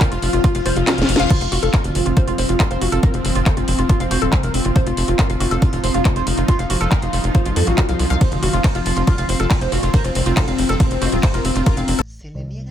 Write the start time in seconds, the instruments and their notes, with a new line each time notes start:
Already playing: synth drone F3 F4, ambient pad C4 F4 F5 F6
0.01 analog synth lead A#4, synth arpeggio sound C5, kick, clap, closed hi-hat
0.12 analog synth bass F1, synth arpeggio sound F4, analog synth lead F4, closed hi-hat
0.22 analog synth bass F1, analog synth lead F4, open hi-hat
0.33 analog synth bass F1, synth arpeggio sound F4, closed hi-hat
0.44 analog synth lead F4, synth arpeggio sound F4, kick, closed hi-hat, reverse cymbal
0.55 analog synth bass F1, analog synth lead F4, synth arpeggio sound F5, closed hi-hat
0.66 analog synth bass F1, synth arpeggio sound F4, analog synth lead C5, open hi-hat
0.76 analog synth bass F1, analog synth lead F4, synth arpeggio sound F5, closed hi-hat
0.87 analog synth lead F4, synth arpeggio sound F#4, snare, clap, closed hi-hat
0.98 analog synth bass F1, analog synth lead F5, snare, closed hi-hat
1.09 analog synth bass F1, analog synth lead F4, open hi-hat
1.16 analog synth bass F1, analog synth lead F4, synth arpeggio sound F5, snare, closed hi-hat
1.30 synth drone F3 C4, synth arpeggio sound F4, analog synth lead C5, kick, closed hi-hat, crash
1.41 analog synth bass F1, analog synth lead F4, synth arpeggio sound F5, closed hi-hat
1.52 analog synth bass F1, analog synth lead F4, synth arpeggio sound F#4, open hi-hat
1.63 analog synth bass F1, analog synth lead F4, synth arpeggio sound A4, closed hi-hat
1.74 analog synth lead A#4, kick, clap, closed hi-hat
1.84 analog synth bass F1, analog synth lead F4, closed hi-hat
1.95 analog synth bass F1, analog synth lead F4, open hi-hat
2.06 analog synth bass F1, synth arpeggio sound F4, closed hi-hat
2.17 analog synth lead F4, synth arpeggio sound C5, kick, closed hi-hat
2.27 analog synth bass F1, synth arpeggio sound F4, analog synth lead F4, ambient pad C6, closed hi-hat
2.38 analog synth bass F1, analog synth lead C5, open hi-hat
2.49 analog synth bass F1, synth arpeggio sound F4, analog synth lead F4, closed hi-hat
2.60 synth arpeggio sound F4, analog synth lead F4, kick, clap, closed hi-hat
2.71 analog synth bass F1, analog synth lead C5, synth arpeggio sound F5, closed hi-hat
2.81 analog synth bass F1, analog synth lead F4, synth arpeggio sound F#4, open hi-hat
2.92 analog synth bass F1, analog synth lead F4, synth arpeggio sound A4, closed hi-hat
3.03 analog synth lead A#4, kick, closed hi-hat
3.14 analog synth bass F1, analog synth lead C4, closed hi-hat
3.25 analog synth bass F1, analog synth lead C4, open hi-hat
3.35 analog synth bass F1, analog synth lead C4, synth arpeggio sound F4, closed hi-hat
3.46 analog synth lead A4, synth arpeggio sound C5, kick, clap, closed hi-hat
3.57 analog synth bass F1, analog synth lead C4, synth arpeggio sound F4, closed hi-hat
3.68 analog synth bass F1, analog synth lead C4, open hi-hat
3.79 analog synth bass F1, synth arpeggio sound F4, closed hi-hat
3.89 analog synth lead C4, synth arpeggio sound F4, kick, closed hi-hat
4.00 analog synth bass F1, analog synth lead C4, synth arpeggio sound F5, closed hi-hat
4.11 analog synth bass F1, synth arpeggio sound F#4, analog synth lead C5, open hi-hat
4.22 analog synth bass D#1, analog synth lead C4, synth arpeggio sound A4, closed hi-hat
4.33 analog synth lead C4, kick, clap, closed hi-hat
4.43 analog synth bass F1, analog synth lead A#4, closed hi-hat
4.54 analog synth bass F1, analog synth lead C4, open hi-hat
4.65 analog synth bass F1, analog synth lead C4, synth arpeggio sound F4, closed hi-hat
4.76 synth drone D#4, synth arpeggio sound C5, analog synth lead C5, kick, closed hi-hat
4.86 analog synth bass F1, synth arpeggio sound F4, analog synth lead F4, closed hi-hat
4.97 analog synth bass F1, analog synth lead F4, open hi-hat
5.08 analog synth bass F1, synth arpeggio sound F4, analog synth lead F4, closed hi-hat
5.19 synth arpeggio sound F4, analog synth lead A#4, kick, clap, closed hi-hat
5.30 analog synth bass F1, analog synth lead F4, synth arpeggio sound F5, closed hi-hat
5.40 analog synth bass F1, analog synth lead F4, synth arpeggio sound F#4, open hi-hat
5.51 analog synth bass F1, synth arpeggio sound A4, closed hi-hat
5.62 analog synth lead F4, kick, closed hi-hat
5.73 analog synth bass F1, analog synth lead F4, closed hi-hat
5.84 analog synth bass F1, analog synth lead C5, open hi-hat
5.94 analog synth bass F1, analog synth lead F4, synth arpeggio sound F4, closed hi-hat
6.05 analog synth lead F4, synth arpeggio sound C5, kick, clap, closed hi-hat
6.16 analog synth bass F1, synth arpeggio sound F4, analog synth lead C5, closed hi-hat
6.27 analog synth bass F1, analog synth lead F4, open hi-hat
6.37 analog synth bass F1, analog synth lead F4, synth arpeggio sound F4, closed hi-hat
6.48 synth arpeggio sound F4, analog synth lead C5, kick, closed hi-hat
6.59 analog synth bass F1, analog synth lead F4, synth arpeggio sound F5, closed hi-hat
6.70 analog synth bass F1, analog synth lead F4, synth arpeggio sound F#4, open hi-hat
6.81 analog synth bass F1, analog synth lead F4, synth arpeggio sound A4, closed hi-hat
6.91 analog synth lead A#4, kick, clap, closed hi-hat
7.02 analog synth bass F1, analog synth lead F4, closed hi-hat
7.13 analog synth bass F1, analog synth lead F4, open hi-hat
7.24 analog synth bass F1, synth arpeggio sound F4, closed hi-hat
7.35 analog synth lead F4, synth arpeggio sound C5, kick, closed hi-hat
7.45 analog synth bass A1, analog synth lead F4, synth arpeggio sound F4, closed hi-hat
7.56 analog synth bass F2, analog synth lead A4, open hi-hat
7.67 analog synth bass A1, analog synth lead F4, synth arpeggio sound F#4, closed hi-hat
7.78 analog synth lead F4, synth arpeggio sound F#4, kick, clap, closed hi-hat
7.89 analog synth bass C2, analog synth lead F4, synth arpeggio sound F5, closed hi-hat
7.99 analog synth bass C2, synth arpeggio sound F4, analog synth lead F4, open hi-hat
8.10 analog synth bass C2, analog synth lead F4, synth arpeggio sound F5, closed hi-hat
8.21 synth drone C4, analog synth lead C5, kick, closed hi-hat, ride
8.32 analog synth bass F1, analog synth lead F4, closed hi-hat
8.43 analog synth bass F1, analog synth lead F4, synth arpeggio sound F#4, open hi-hat
8.53 analog synth bass F1, analog synth lead F4, synth arpeggio sound F4, closed hi-hat
8.64 analog synth lead A#4, synth arpeggio sound C5, kick, clap, closed hi-hat, ride
8.75 analog synth bass F1, synth arpeggio sound F4, analog synth lead F4, closed hi-hat
8.86 analog synth bass F1, analog synth lead F4, open hi-hat
8.97 analog synth bass F1, synth arpeggio sound F4, closed hi-hat
9.07 synth arpeggio sound F4, analog synth lead F4, kick, closed hi-hat, ride
9.18 analog synth bass F1, analog synth lead F4, synth arpeggio sound F5, ambient pad A#5, closed hi-hat
9.29 analog synth bass F1, analog synth lead C5, open hi-hat
9.40 analog synth bass F1, analog synth lead F4, synth arpeggio sound A4, closed hi-hat
9.51 analog synth lead F4, kick, clap, closed hi-hat, ride
9.61 analog synth bass F1, analog synth lead C5, closed hi-hat
9.72 analog synth bass F1, analog synth lead F4, synth arpeggio sound F#4, open hi-hat
9.83 analog synth bass F1, synth arpeggio sound F4, analog synth lead F4, closed hi-hat
9.94 analog synth lead A#4, synth arpeggio sound C5, kick, closed hi-hat, ride
10.04 analog synth bass F1, analog synth lead C4, synth arpeggio sound F4, closed hi-hat
10.15 analog synth bass F1, analog synth lead C4, open hi-hat
10.26 analog synth bass F1, analog synth lead C4, synth arpeggio sound F4, closed hi-hat
10.37 synth arpeggio sound F4, analog synth lead A4, kick, clap, closed hi-hat, ride
10.48 analog synth bass F1, analog synth lead C4, synth arpeggio sound F5, closed hi-hat
10.58 analog synth bass F1, analog synth lead C4, open hi-hat
10.69 analog synth bass F1, synth arpeggio sound A4, closed hi-hat
10.80 analog synth lead C4, kick, closed hi-hat, ride
10.91 analog synth bass F1, analog synth lead C4, closed hi-hat
11.02 analog synth bass F1, synth arpeggio sound F#4, analog synth lead C5, open hi-hat
11.12 analog synth bass D#1, analog synth lead C4, synth arpeggio sound F4, closed hi-hat
11.23 analog synth lead C4, synth arpeggio sound C5, kick, clap, closed hi-hat, ride
11.34 analog synth bass F1, synth arpeggio sound F4, analog synth lead A#4, closed hi-hat
11.45 analog synth bass F1, analog synth lead C4, open hi-hat
11.56 analog synth bass F1, analog synth lead C4, synth arpeggio sound F4, closed hi-hat
11.66 synth drone A3, synth arpeggio sound F4, analog synth lead A#4, kick, closed hi-hat, ride
11.77 analog synth bass F1, analog synth lead C4, synth arpeggio sound F5, closed hi-hat
11.88 analog synth bass F1, analog synth lead C4, open hi-hat